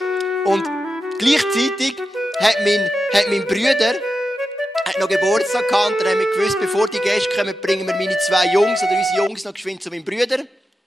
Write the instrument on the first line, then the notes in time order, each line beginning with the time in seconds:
recorder
Already playing: F#4
0.48 E4
0.65 D4
0.84 E4
1.02 F#4
1.22 A#4
1.40 G4
1.97 F#4
2.14 B4
2.34 E5
2.53 D5
2.90 C#5 D5
3.09 B4
3.27 A#4
3.46 B4
3.64 D5
3.84 C#5
4.01 B4
4.38 C#5
4.58 D5
4.75 E5
4.94 C#5
5.11 D5
5.31 C#5
5.48 B4
5.84 A#4
5.89 A4
6.40 G4
6.57 F#4
6.77 G4
6.94 B4
7.67 C#5
7.88 E5
8.05 D5
8.42 F#5
8.61 E5
8.79 F#5
9.15 E5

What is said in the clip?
Und gleichzeitig hat mein, hat mein Bruder hat noch Geburtstag gehabt und dann haben wir gewusst, bevor die Gäste kommen, bringen wir meine zwei Jungs oder unsere Jungs noch geschwind zu meinem Bruder.